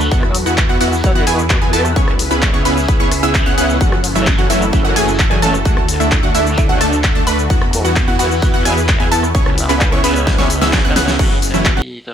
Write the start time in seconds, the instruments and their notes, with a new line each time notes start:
Already playing: analog synth pad F#4
0.00 cabasa
0.11 detuned saw bass E2, supersaw synth B3 E4 F#4, analog synth pad E4 B4, synth pluck F#5, kick, cabasa
0.23 cross-stick
0.35 open hi-hat, cabasa
0.46 detuned saw bass E2, supersaw synth B3 E4 F#4, synth pluck F#5, cabasa
0.58 kick, clap, cabasa
0.69 detuned saw bass E2, supersaw synth B3 E4 F#4, synth pluck F#5
0.80 detuned saw bass E2, supersaw synth B3 E4 F#4, synth pluck F#5, open hi-hat, cabasa
0.93 cabasa
1.04 detuned saw bass E2, supersaw synth B3 E4 F#4, synth pluck F#5, kick, cabasa
1.15 detuned saw bass E2, supersaw synth B3 E4 F#4, synth pluck F#5
1.27 detuned saw bass E2, supersaw synth B3 E4 G#4, synth pluck G#5, open hi-hat, cabasa
1.39 cabasa
1.50 kick, clap, cabasa
1.62 detuned saw bass E2, supersaw synth B3 E4 G#4, synth pluck G#5
1.73 detuned saw bass E2, supersaw synth B3 E4 A4, synth pluck A5, open hi-hat, cabasa
1.85 cross-stick, cabasa
1.96 detuned saw bass C#2, supersaw synth B3 C#4 E4 G#4 C#5, analog synth pad C#4 G#4 E5, synth pluck C#6, kick, cabasa
2.08 cross-stick
2.19 open hi-hat, cabasa
2.31 detuned saw bass C#2, supersaw synth B3 C#4 E4 G#4 B4, synth pluck B5, cabasa
2.42 kick, clap, cabasa
2.54 detuned saw bass C#2, supersaw synth B3 C#4 E4 G#4 C#5, synth pluck C#6
2.65 detuned saw bass C#2, supersaw synth B3 C#4 E4 G#4 B4, synth pluck B5, open hi-hat, cabasa
2.77 cabasa
2.88 detuned saw bass C#2, supersaw synth B3 C#4 E4 G#4 B4, synth pluck B5, kick, cabasa
3.00 detuned saw bass C#2, supersaw synth B3 C#4 E4 G#4 C#5, synth pluck C#6
3.11 cross-stick, open hi-hat, cabasa
3.23 detuned saw bass C#2, supersaw synth B3 C#4 E4 G#4 E5, synth pluck E6, cabasa
3.35 kick, clap, cabasa
3.46 detuned saw bass C#2, supersaw synth B3 C#4 E4 G#4 F#5, synth pluck F#6
3.58 detuned saw bass C#2, supersaw synth B3 C#4 E4 G#4 F#5, synth pluck F#6, open hi-hat, cabasa
3.70 cabasa
3.81 detuned saw bass F#1, supersaw synth E3 F#3 A3 C#4 F#4, analog synth pad E4 F#4 A4, synth pluck F#5, kick, cabasa
3.92 cross-stick
4.04 open hi-hat, cabasa
4.15 detuned saw bass F#1, supersaw synth E3 F#3 A3 C#4 E4, synth pluck E5, cabasa
4.27 kick, clap, cabasa
4.38 detuned saw bass F#1, supersaw synth E3 F#3 A3 C#4 F#4, synth pluck F#5
4.50 detuned saw bass F#1, supersaw synth E3 F#3 A3 C#4 E4, synth pluck E5, open hi-hat, cabasa
4.62 cabasa
4.73 detuned saw bass F#1, supersaw synth E3 F#3 A3 C#4 E4, synth pluck E5, kick, cabasa
4.85 detuned saw bass F#1, supersaw synth E3 F#3 A3 C#4 F#4, synth pluck F#5
4.96 detuned saw bass F#1, supersaw synth E3 F#3 A3 C#4 G#4, synth pluck G#5, open hi-hat, cabasa
5.08 cabasa
5.19 kick, clap, cabasa
5.31 detuned saw bass F#2, supersaw synth E3 F#3 A3 C#4 G#4, synth pluck G#5
5.42 detuned saw bass F#1, supersaw synth E3 F#3 A3 C#4 A4, synth pluck A5, open hi-hat, cabasa
5.54 cross-stick, cabasa
5.65 detuned saw bass D2, supersaw synth A3 D4 F#4, analog synth pad D4 F#4, synth pluck F#5, kick, cabasa
5.77 cross-stick
5.88 open hi-hat, cabasa
6.00 detuned saw bass D2, supersaw synth A3 D4 E4, synth pluck E5, cabasa
6.12 kick, clap, cabasa
6.23 detuned saw bass D2, supersaw synth A3 D4 F#4, synth pluck F#5
6.35 detuned saw bass D2, supersaw synth A3 D4 E4, synth pluck E5, open hi-hat, cabasa
6.47 cabasa
6.58 detuned saw bass D2, supersaw synth A3 D4 E4, synth pluck E5, kick, cabasa
6.69 detuned saw bass D2, supersaw synth A3 D4 F#4, synth pluck F#5
6.81 detuned saw bass D2, supersaw synth A3 D4 A4, synth pluck A5, cross-stick, open hi-hat, cabasa
6.93 cabasa
7.04 kick, clap, cabasa
7.15 detuned saw bass D2, supersaw synth A3 D4 A4, synth pluck A5
7.27 detuned saw bass D2, supersaw synth A3 D4 B4, synth pluck B5, open hi-hat, cabasa
7.39 cabasa
7.50 detuned saw bass E2, supersaw synth B3 E4 F#4, analog synth pad E4 B4, synth pluck F#5, kick, cabasa
7.61 cross-stick
7.73 open hi-hat, cabasa
7.85 detuned saw bass E2, supersaw synth B3 E4 F#4, synth pluck F#5, cabasa
7.96 kick, clap, cabasa
8.08 detuned saw bass E2, supersaw synth B3 E4 F#4, synth pluck F#5
8.19 detuned saw bass E2, supersaw synth B3 E4 F#4, synth pluck F#5, open hi-hat, cabasa
8.31 cabasa
8.42 detuned saw bass E2, supersaw synth B3 E4 F#4, synth pluck F#5, kick, cabasa
8.54 detuned saw bass E2, supersaw synth B3 E4 F#4, synth pluck F#5
8.65 detuned saw bass E2, supersaw synth B3 E4 G#4, synth pluck G#5, open hi-hat, cabasa
8.78 cabasa
8.89 kick, clap, cabasa
9.00 detuned saw bass E2, supersaw synth B3 E4 G#4, synth pluck G#5
9.11 detuned saw bass E2, supersaw synth B3 E4 A4, synth pluck A5, open hi-hat, cabasa
9.23 cross-stick, cabasa
9.35 detuned saw bass C#2, supersaw synth B3 C#4 E4 G#4 C#5, analog synth pad C#4 G#4 B4 E5, synth pluck C#6, kick, cabasa
9.46 cross-stick
9.58 open hi-hat, cabasa
9.69 detuned saw bass C#2, supersaw synth B3 C#4 E4 G#4 B4, synth pluck B5, clap, open hi-hat, cabasa
9.81 kick, clap, cabasa
9.92 detuned saw bass C#2, supersaw synth B3 C#4 E4 G#4 C#5, synth pluck C#6
10.04 detuned saw bass C#2, supersaw synth B3 C#4 E4 G#4 B4, synth pluck B5, open hi-hat, cabasa
10.16 cabasa
10.27 detuned saw bass C#2, supersaw synth B3 C#4 E4 G#4 B4, synth pluck B5, kick, snare, cabasa
10.38 detuned saw bass C#2, supersaw synth B3 C#4 E4 G#4 C#5, synth pluck C#6, snare
10.50 open hi-hat, cabasa
10.61 detuned saw bass C#2, supersaw synth B3 C#4 E4 G#4 E5, synth pluck E6, snare, cabasa
10.73 kick, snare, clap, cabasa
10.84 detuned saw bass C#2, supersaw synth B3 C#4 E4 G#4 F#5, synth pluck F#6
10.96 detuned saw bass C#2, supersaw synth B3 C#4 E4 G#4 F#5, synth pluck F#6, snare, open hi-hat, cabasa
11.08 snare, cabasa
11.19 detuned saw bass F#1, supersaw synth E3 F#3 A3 C#4 F#4, synth pluck F#5, kick, crash, cabasa
11.42 open hi-hat, cabasa
11.54 detuned saw bass F#1, supersaw synth E3 F#3 A3 C#4 E4, synth pluck E5, cabasa
11.65 kick, clap, cabasa
11.77 detuned saw bass F#1, supersaw synth E3 F#3 A3 C#4 F#4, synth pluck F#5